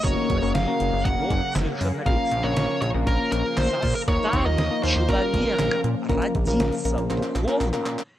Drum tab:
HH |x-x-x-x-x-x-x-o-|x-x-x-x-x-x-x-o-|x-x-x-o-x-x-x-x-|xxxxxxxxxxxxxxxx|
CP |------------x---|------------x---|------------x---|--------xxxxxxxx|
SD |----o-------o---|----o-------o---|----o-------o---|----o-----------|
BD |o-o-----o-o-----|o-------o-----o-|o-o-----o-o-----|o-o-------------|